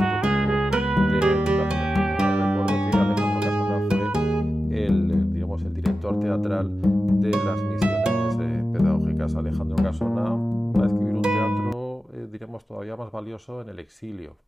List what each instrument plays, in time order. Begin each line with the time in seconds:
Already playing: tine electric piano G#2, cuban tres D#4
0.00 trumpet F#4
0.22 tine electric piano C#2, cuban tres G#3, trumpet G#4, high conga
0.47 trumpet G#4, high conga
0.71 cuban tres B3, trumpet B4, high conga
0.96 tine electric piano D#2, high conga
1.21 cuban tres G3, trumpet G#4
1.45 cuban tres G3, trumpet G4, high conga
1.71 cuban tres C#4, high conga
1.95 high conga
2.18 tine electric piano G2, cuban tres G3, high conga
2.44 high conga
2.68 cuban tres C#4, high conga
2.92 tine electric piano G#2, cuban tres A#3, high conga
3.17 cuban tres G#4
3.42 cuban tres G#4, high conga
3.67 high conga
3.90 cuban tres B4, high conga
4.14 tine electric piano D#2, cuban tres G#4, high conga
4.40 high conga
4.64 high conga
4.87 tine electric piano E2, high conga
5.13 high conga
5.38 high conga
5.61 high conga
5.86 high conga
6.10 tine electric piano G#2, high conga
6.35 high conga
6.58 tine electric piano F#2, high conga
6.83 tine electric piano G#2, high conga
7.08 high conga
7.33 cuban tres C#5, high conga
7.57 high conga
7.81 cuban tres E5, high conga
8.05 tine electric piano A#2, cuban tres C#5, high conga
8.30 high conga
8.55 high conga
8.78 tine electric piano D#2, high conga
9.29 high conga
9.53 high conga
9.78 high conga
10.01 tine electric piano A#2, high conga
10.27 high conga
10.52 high conga
10.74 tine electric piano G#2, high conga
11.24 cuban tres B4, high conga
11.49 high conga